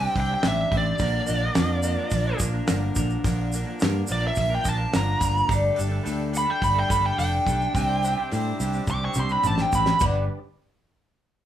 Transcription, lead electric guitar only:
0.00 0.04 A5 loud
0.04 0.15 G5 loud
0.20 0.32 G5 medium
0.34 0.46 G5 medium
0.48 0.73 E5 medium
0.77 2.40 D5 medium
4.12 4.25 D5 medium
4.27 4.53 E5 medium
4.55 4.67 G5 medium
4.69 4.95 A5 medium
4.96 5.50 A#5 medium
6.38 6.50 B5 loud
6.50 6.63 G5 medium
6.64 6.77 B5 loud
6.80 6.92 G5 medium
6.91 7.05 B5 loud
7.06 7.18 G5 medium
7.19 8.29 G5 loud
8.91 9.03 D6 loud
9.05 9.17 C#6 medium
9.20 9.32 C6 medium
9.32 9.45 B5 medium
9.47 9.62 A5 medium
9.62 9.74 G5 medium
9.75 10.01 B5 loud

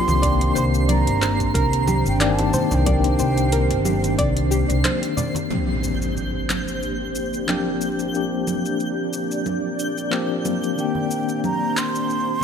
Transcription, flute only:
0.00 0.53 C6 loud
0.58 0.65 C6 loud
0.91 1.52 A#5 loud
1.56 2.03 A#5 loud
2.08 2.25 G5 medium
2.24 2.76 A5 medium
2.74 2.88 G5 medium
2.89 4.16 G5 medium
10.79 11.41 G5 medium
11.45 11.79 A#5 loud
11.78 12.43 C6 loud

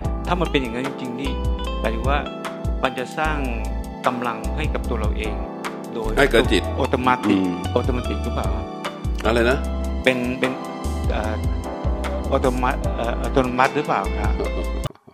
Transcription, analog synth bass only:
0.05 0.61 A1 loud
0.65 0.73 B1 soft
1.25 1.66 B1 medium
1.65 2.01 A1 medium
2.05 2.23 B1 loud
3.25 3.81 A1 medium
3.85 3.93 B1 soft
4.44 4.81 B1 medium
4.84 5.21 C2 loud
5.24 5.43 A1 medium
6.04 6.41 D#1 loud
6.45 7.01 E2 loud
7.04 7.12 F#2 soft
7.64 8.01 F#2 medium
8.04 8.41 D2 loud
8.45 8.63 E2 loud
9.24 10.00 C2 loud
10.24 10.32 D2 soft
10.84 11.21 D2 medium
11.24 11.61 E2 loud
11.64 11.72 C2 medium
11.85 12.21 C2 medium
12.24 12.43 D2 medium
12.45 12.81 G#1 medium
12.84 13.40 A1 loud
13.45 13.53 B1 soft
14.05 14.46 B1 medium
14.45 14.81 A1 medium

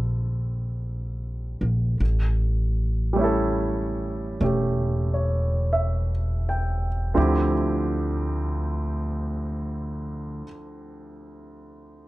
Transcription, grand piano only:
0.00 2.01 D3 soft
0.00 2.02 G3 soft
0.00 2.02 C4 soft
0.00 2.03 F4 soft
0.00 2.03 A4 soft
3.13 7.15 G3 soft
3.13 4.39 A3 soft
3.19 4.41 C#4 soft
3.19 7.15 E4 soft
3.24 7.20 A4 medium
4.41 7.17 A3 soft
4.41 7.17 C#4 soft
4.41 7.16 G4 soft
5.14 6.09 C#5 soft
5.73 6.88 E5 soft
6.49 7.53 G5 soft
7.14 10.42 D2 medium
7.14 10.43 D3 soft
7.14 10.43 F3 soft
7.14 10.44 C4 soft
7.14 10.44 E4 soft
7.14 10.45 G4 medium

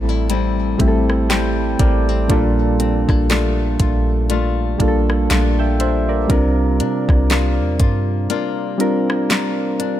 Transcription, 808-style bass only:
0.00 0.76 A1 loud
0.80 1.76 A1 loud
1.80 2.28 A1 loud
2.30 3.06 A#1 loud
3.09 3.77 A#1 loud
3.80 4.76 A#1 loud
4.80 5.28 A#1 loud
5.31 6.26 A#1 loud
6.30 6.82 C2 loud
6.80 7.08 C3 loud
7.09 7.61 C2 loud
7.60 7.79 E2 loud
7.80 8.28 G2 loud

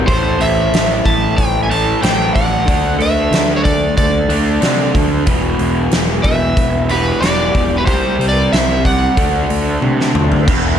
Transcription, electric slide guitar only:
0.07 0.41 C5 medium
0.41 1.08 E5 medium
1.06 1.36 A5 medium
1.37 1.63 G5 medium
1.63 1.70 G#5 medium
1.71 2.01 A5 medium
2.03 2.35 G5 medium
2.35 2.96 F#5 medium
3.02 3.61 E5 medium
3.56 3.64 C#5 medium
3.64 3.96 D5 medium
3.97 4.91 D5 medium
6.23 6.91 E5 medium
6.91 7.21 B4 medium
7.20 7.81 D5 medium
7.78 7.86 B4 medium
7.86 8.27 C5 medium
8.29 8.52 D5 medium
8.53 8.83 E5 medium
8.86 10.11 F#5 medium

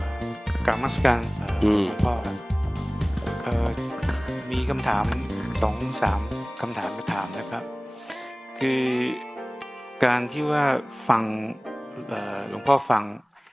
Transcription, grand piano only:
0.00 1.21 A#3 medium
0.00 1.22 D4 medium
0.00 1.22 F4 medium
0.00 1.22 A4 medium
0.00 1.22 D5 medium
1.48 1.56 A#3 medium
1.48 1.56 F4 medium
1.48 1.57 G4 medium
1.48 1.57 A4 medium
1.48 1.57 C5 medium
1.86 3.23 A#3 medium
1.86 3.23 F4 medium
1.86 3.24 G4 medium
1.86 3.24 A4 medium
1.86 3.24 C5 medium
3.26 3.49 A#3 medium
3.26 3.49 F4 medium
3.26 3.49 G4 medium
3.26 3.49 A4 medium
3.26 3.49 C5 loud
3.52 3.87 C4 medium
3.52 3.87 D#4 medium
3.52 3.88 G4 medium
3.52 3.88 A#4 medium
3.52 3.88 D5 loud
3.89 5.52 C4 medium
3.89 5.52 D#4 medium
3.89 5.52 G4 medium
3.89 5.53 A#4 medium
3.89 5.53 D5 medium
5.55 5.63 C4 medium
5.55 5.63 D#4 medium
5.55 5.63 G4 medium
5.55 5.64 A#4 medium
5.55 5.64 D5 loud
5.93 6.80 C4 medium
5.93 6.80 D#4 medium
5.93 6.80 G4 medium
5.93 6.80 A#4 medium
5.93 6.81 D5 medium
6.82 7.30 C4 medium
6.82 7.30 D#4 medium
6.82 7.30 G4 medium
6.82 7.31 A#4 medium
6.82 7.31 D#5 medium
7.33 7.56 C4 medium
7.33 7.56 D#4 medium
7.33 7.56 G4 medium
7.33 7.56 A#4 medium
7.33 7.56 D5 medium
7.58 9.33 A#3 medium
7.58 9.34 D4 medium
7.58 9.34 F4 medium
7.58 9.34 A4 medium
7.58 9.34 D5 medium
9.36 11.62 A#3 medium
9.36 11.62 F4 medium
9.36 11.63 G4 medium
9.36 11.63 A4 medium
9.36 11.63 C5 medium
11.64 12.77 A#3 medium
11.64 12.77 D4 medium
11.64 12.77 D#4 medium
11.64 12.77 G4 medium
11.64 12.77 C5 medium

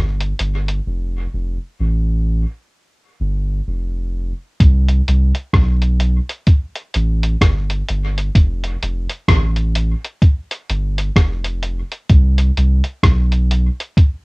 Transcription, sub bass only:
0.00 0.33 G1 loud
0.40 0.80 G1 loud
0.86 1.27 F1 loud
1.33 1.58 F1 loud
1.79 2.45 A1 medium
3.20 3.61 G1 medium
3.67 4.32 F1 medium
4.61 5.01 C2 loud
5.08 5.32 C2 loud
5.54 6.20 B1 medium
6.95 7.36 A1 medium
7.42 7.82 G1 medium
7.89 8.30 G1 medium
8.36 8.76 F1 loud
8.82 9.07 F1 loud
9.28 9.94 A1 medium
10.70 11.10 G1 medium
11.17 11.82 F1 medium
12.10 12.51 C2 loud
12.57 12.82 C2 medium
13.04 13.69 B1 medium

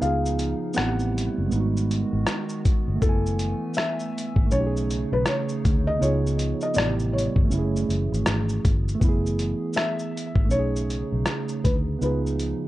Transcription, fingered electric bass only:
0.02 0.53 C#2 loud
0.77 1.28 A1 medium
1.38 1.50 F#1 medium
1.52 2.03 G#1 loud
2.13 2.25 G#1 medium
2.88 3.00 G1 medium
3.02 3.53 F#1 loud
4.36 4.49 G#1 loud
4.52 5.03 B1 loud
5.12 5.24 B1 medium
5.65 5.96 D2 medium
6.02 6.52 C#2 loud
6.77 7.27 A1 loud
7.36 7.49 G1 loud
7.52 7.83 F#1 loud
7.89 8.08 F#1 medium
8.12 8.24 G#1 medium
8.27 8.58 G#1 medium
8.65 8.96 G1 medium
9.01 9.52 F#1 medium
10.35 10.51 G#1 medium
10.51 11.02 B1 medium
11.12 11.24 B1 medium
11.65 11.96 D2 medium
12.01 12.52 C#2 loud

